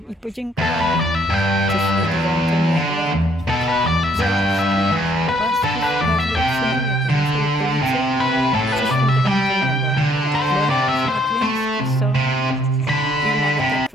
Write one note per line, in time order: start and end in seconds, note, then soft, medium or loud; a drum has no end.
0.58 0.93 E2 loud
0.58 0.78 A4 medium
0.81 0.99 B4 medium
0.94 1.24 E2 medium
0.99 1.15 D5 medium
1.15 1.34 E5 medium
1.30 2.02 G2 loud
1.34 1.68 G5 medium
1.69 2.03 E5 medium
2.04 2.75 E2 medium
2.75 3.11 D3 loud
3.11 3.40 E2 medium
3.48 3.83 B2 loud
3.48 3.66 A4 medium
3.68 3.86 B4 medium
3.83 4.13 E2 medium
3.83 4.03 D5 medium
4.03 4.21 E5 medium
4.19 4.91 G2 loud
4.19 4.56 G5 medium
4.59 4.93 E5 medium
4.92 5.27 E2 medium
5.28 5.63 B4 medium
5.28 muted distorted electric guitar stroke medium
5.64 6.00 D3 loud
5.64 5.82 A4 medium
5.82 6.00 B4 medium
6.01 6.30 E2 medium
6.01 6.19 D5 medium
6.19 6.35 E5 medium
6.35 6.72 C3 loud
6.35 7.06 G5 loud
6.73 7.02 C3 medium
7.10 7.81 D3 medium
7.82 8.53 C3 loud
8.20 8.54 B4 medium
8.53 8.89 A2 medium
8.53 8.72 A4 medium
8.72 8.90 B4 medium
8.90 9.19 C3 medium
8.90 9.08 D5 medium
9.09 9.27 E5 medium
9.25 9.61 G3 loud
9.25 9.97 G5 loud
9.61 9.91 C3 medium
9.97 10.69 D3 loud
10.35 10.70 C5 medium
10.70 11.05 C3 loud
10.70 10.88 D5 medium
10.89 11.06 E5 medium
11.06 11.43 C5 loud
11.06 muted distorted electric guitar stroke medium
11.42 11.78 A3 medium
11.80 12.08 C3 medium
12.15 12.50 C3 loud
12.51 12.80 C3 medium
12.87 13.59 D3 loud
12.87 13.87 B5 loud
13.59 13.87 C3 loud